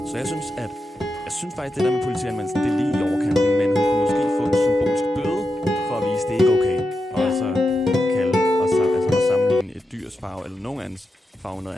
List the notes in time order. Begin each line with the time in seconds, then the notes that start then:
Already playing: E2 E3 D4 G#4 B4
0.24 G#4
1.00 E2 G#4
1.79 F#4
2.15 E2
2.55 D4
2.93 D4
3.31 E2
3.36 B4
3.76 G#4
4.09 D4
4.45 E2
4.53 B4
4.86 G#4
5.24 G#4
5.63 E2 G#4
6.02 B4
6.39 F#4
6.78 D3
7.17 C4
7.55 C4
7.87 A#4
7.93 D3 B4
8.33 A4
8.72 F#4
9.09 D3 B4
9.50 F#4